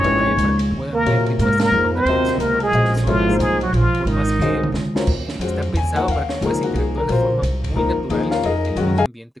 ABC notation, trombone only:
X:1
M:3/4
L:1/8
Q:"Swing" 1/4=179
K:Ebdor
V:1 name="Trombone"
D3 z2 B,- | B, z B, B,2 C- | C2 B, A,2 z | F,2 A, G, F,2 |
E,4 z2 | z6 | z6 | z6 |
z6 |]